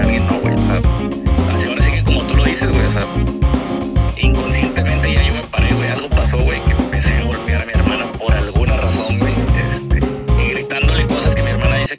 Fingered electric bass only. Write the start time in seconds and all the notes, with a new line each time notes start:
0.18 F2
0.43 A#2
0.56 G#1
0.71 A1
0.84 A#1
1.26 D#2
1.38 F2
1.79 A#1
1.92 G#1
2.34 A#1
2.61 G#1
2.73 G#1
2.88 A1
3.15 A#1
3.42 C#2
3.81 muted fingered electric bass stroke
3.96 G#1
4.23 A#1
4.49 C#2
4.77 F2
4.89 C#2
5.03 D2
5.17 D#2
5.59 G2
5.70 A#2
6.13 D#2
6.24 C#2
6.67 D#2
6.93 C#2
7.05 C#2
7.20 D2
7.48 D#2
7.75 F2
8.14 muted fingered electric bass stroke
8.29 C#2
8.55 D#2
8.83 F2
9.09 G2
9.21 G#1
9.37 A1
9.49 A#1
9.91 C#2
10.18 muted fingered electric bass stroke
10.29 A#1
10.83 A#1
11.26 G#1
11.37 G#1
11.51 A1
11.65 A#1